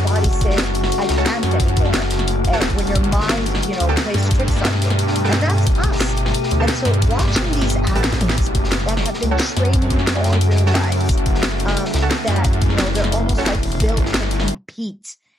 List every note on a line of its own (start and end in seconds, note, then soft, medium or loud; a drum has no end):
0.00 0.23 F#2 loud
0.00 2.92 C#3 medium
0.00 8.34 A3 medium
0.00 2.91 F#4 loud
0.07 closed hi-hat medium
0.07 open hi-hat medium
0.16 closed hi-hat soft
0.24 0.40 F#1 medium
0.24 kick loud
0.24 closed hi-hat medium
0.24 closed hi-hat loud
0.33 closed hi-hat soft
0.41 0.91 F#1 loud
0.41 kick loud
0.41 closed hi-hat medium
0.50 snare medium
0.58 snare loud
0.58 closed hi-hat medium
0.66 snare soft
0.75 closed hi-hat medium
0.84 snare soft
0.84 snare medium
0.92 closed hi-hat medium
0.92 closed hi-hat loud
1.00 snare soft
1.09 1.25 C#2 loud
1.09 snare loud
1.09 closed hi-hat medium
1.17 1.32 C#4 medium
1.17 1.32 F#4 medium
1.17 1.32 A4 medium
1.25 snare loud
1.25 closed hi-hat medium
1.43 1.92 F#2 medium
1.43 snare soft
1.43 closed hi-hat medium
1.51 closed hi-hat soft
1.60 kick loud
1.60 closed hi-hat medium
1.60 closed hi-hat loud
1.68 closed hi-hat soft
1.76 kick loud
1.76 closed hi-hat medium
1.85 snare soft
1.93 2.43 F#1 loud
1.93 snare loud
1.93 closed hi-hat medium
2.02 snare soft
2.10 snare medium
2.10 closed hi-hat medium
2.19 snare soft
2.19 closed hi-hat soft
2.27 closed hi-hat medium
2.44 2.60 F#1 loud
2.44 kick medium
2.44 closed hi-hat medium
2.52 2.68 C#4 medium
2.52 2.68 F#4 medium
2.52 2.68 A4 medium
2.52 snare medium
2.61 2.94 E1 loud
2.61 snare loud
2.61 closed hi-hat medium
2.70 kick medium
2.70 closed hi-hat soft
2.78 closed hi-hat medium
2.78 open hi-hat medium
2.87 closed hi-hat soft
2.95 3.11 G1 medium
2.95 8.34 B2 medium
2.95 8.34 G4 loud
2.95 kick loud
2.95 closed hi-hat medium
3.04 closed hi-hat soft
3.12 3.62 G1 loud
3.12 kick loud
3.12 closed hi-hat medium
3.20 snare medium
3.29 snare loud
3.29 closed hi-hat medium
3.38 snare soft
3.46 closed hi-hat medium
3.54 snare soft
3.62 closed hi-hat medium
3.72 snare soft
3.80 3.96 D2 loud
3.80 closed hi-hat medium
3.89 4.04 B3 medium
3.89 4.04 G4 medium
3.89 4.04 A4 medium
3.97 snare loud
3.97 closed hi-hat medium
4.14 4.64 G2 loud
4.14 snare soft
4.14 closed hi-hat medium
4.23 closed hi-hat soft
4.30 kick loud
4.30 closed hi-hat medium
4.40 closed hi-hat soft
4.48 kick loud
4.48 closed hi-hat medium
4.56 snare soft
4.64 5.65 G2 loud
4.64 snare loud
4.64 closed hi-hat medium
4.73 snare soft
4.82 snare medium
4.82 closed hi-hat medium
4.90 snare soft
4.90 closed hi-hat soft
4.99 closed hi-hat medium
5.07 snare soft
5.16 closed hi-hat medium
5.24 5.39 B3 medium
5.24 5.39 G4 medium
5.24 5.39 A4 medium
5.24 snare soft
5.33 snare loud
5.33 closed hi-hat medium
5.41 closed hi-hat soft
5.50 closed hi-hat medium
5.50 open hi-hat medium
5.58 closed hi-hat soft
5.67 5.82 G1 medium
5.67 kick loud
5.67 closed hi-hat loud
5.67 closed hi-hat medium
5.75 closed hi-hat soft
5.83 6.33 G1 loud
5.83 kick loud
5.83 closed hi-hat medium
5.92 snare medium
6.01 snare loud
6.01 closed hi-hat medium
6.01 closed hi-hat loud
6.09 snare soft
6.17 closed hi-hat medium
6.26 snare medium
6.26 snare soft
6.34 closed hi-hat loud
6.34 closed hi-hat medium
6.43 snare soft
6.51 6.67 D2 loud
6.51 closed hi-hat medium
6.60 6.75 B3 medium
6.60 6.75 G4 medium
6.60 6.75 A4 medium
6.68 snare loud
6.68 closed hi-hat medium
6.85 7.35 G2 loud
6.85 snare soft
6.85 closed hi-hat medium
6.94 closed hi-hat soft
7.02 kick loud
7.02 closed hi-hat medium
7.02 closed hi-hat loud
7.11 closed hi-hat soft
7.19 kick loud
7.19 snare loud
7.19 closed hi-hat medium
7.28 snare soft
7.36 7.86 G1 loud
7.36 snare loud
7.36 closed hi-hat loud
7.36 closed hi-hat medium
7.45 snare soft
7.53 closed hi-hat medium
7.61 snare soft
7.61 closed hi-hat soft
7.70 closed hi-hat medium
7.70 closed hi-hat loud
7.87 8.36 A1 loud
7.87 kick medium
7.87 closed hi-hat medium
7.95 8.10 B3 medium
7.95 8.10 G4 medium
7.95 8.10 A4 medium
7.95 closed hi-hat medium
8.04 snare loud
8.04 closed hi-hat loud
8.04 high tom medium
8.12 kick medium
8.12 snare medium
8.12 snare loud
8.12 closed hi-hat soft
8.12 closed hi-hat medium
8.21 closed hi-hat medium
8.21 mid tom medium
8.29 snare medium
8.29 closed hi-hat soft
8.38 8.53 F#1 medium
8.38 13.76 C#3 medium
8.38 14.55 A3 medium
8.38 11.06 F#4 loud
8.38 kick loud
8.38 closed hi-hat medium
8.38 closed hi-hat loud
8.46 closed hi-hat soft
8.55 9.04 F#1 loud
8.55 kick loud
8.55 closed hi-hat medium
8.64 snare medium
8.71 snare loud
8.71 closed hi-hat medium
8.71 closed hi-hat loud
8.80 snare soft
8.88 closed hi-hat medium
8.97 snare soft
9.05 closed hi-hat medium
9.14 snare soft
9.22 9.38 C#2 loud
9.22 closed hi-hat medium
9.31 9.46 C#4 medium
9.31 9.46 F#4 medium
9.31 9.46 A4 medium
9.39 snare loud
9.39 closed hi-hat medium
9.56 10.06 F#2 loud
9.56 snare soft
9.56 closed hi-hat medium
9.65 closed hi-hat soft
9.73 kick loud
9.73 closed hi-hat medium
9.82 closed hi-hat soft
9.90 kick loud
9.90 closed hi-hat medium
9.99 snare soft
10.07 11.08 F#2 loud
10.07 snare loud
10.07 closed hi-hat medium
10.16 snare soft
10.24 snare medium
10.24 closed hi-hat medium
10.33 snare medium
10.33 closed hi-hat soft
10.41 closed hi-hat loud
10.41 closed hi-hat medium
10.50 snare soft
10.57 closed hi-hat medium
10.66 10.82 C#4 medium
10.66 10.82 F#4 medium
10.66 10.82 A4 medium
10.66 snare medium
10.75 snare loud
10.75 closed hi-hat medium
10.84 closed hi-hat soft
10.92 closed hi-hat medium
10.92 open hi-hat medium
11.01 closed hi-hat soft
11.09 11.25 F#1 medium
11.09 13.77 E4 loud
11.09 kick loud
11.09 closed hi-hat medium
11.18 closed hi-hat soft
11.26 11.75 F#1 loud
11.26 kick loud
11.26 closed hi-hat medium
11.34 snare medium
11.42 snare loud
11.42 closed hi-hat medium
11.51 snare soft
11.59 closed hi-hat medium
11.68 snare soft
11.77 closed hi-hat medium
11.77 closed hi-hat loud
11.85 snare soft
11.93 12.09 C#2 loud
11.93 snare loud
11.93 closed hi-hat medium
12.02 12.17 C#4 medium
12.02 12.17 F#4 medium
12.02 12.17 A4 medium
12.10 snare loud
12.10 closed hi-hat medium
12.27 12.77 F#2 loud
12.27 snare soft
12.27 closed hi-hat medium
12.36 closed hi-hat soft
12.44 kick loud
12.44 closed hi-hat loud
12.44 closed hi-hat medium
12.53 closed hi-hat soft
12.62 kick loud
12.62 closed hi-hat medium
12.70 snare soft
12.78 13.28 F#1 medium
12.78 snare loud
12.78 closed hi-hat medium
12.87 snare soft
12.95 snare medium
12.95 closed hi-hat medium
13.04 snare soft
13.04 closed hi-hat soft
13.12 closed hi-hat medium
13.29 13.45 F#1 loud
13.29 kick medium
13.29 closed hi-hat medium
13.37 13.53 C#4 medium
13.37 13.53 F#4 medium
13.37 13.53 A4 medium
13.37 snare medium
13.46 13.79 E1 loud
13.46 snare loud
13.46 closed hi-hat medium
13.55 kick medium
13.55 closed hi-hat soft
13.63 closed hi-hat medium
13.63 open hi-hat medium
13.72 closed hi-hat soft
13.80 13.96 G1 loud
13.80 14.55 B2 medium
13.80 14.55 G4 loud
13.80 kick loud
13.80 closed hi-hat medium
13.89 closed hi-hat soft
13.97 14.47 G1 loud
13.97 kick loud
13.97 closed hi-hat medium
14.06 snare medium
14.14 snare loud
14.14 closed hi-hat medium
14.22 snare soft
14.31 closed hi-hat medium
14.39 snare soft
14.48 closed hi-hat medium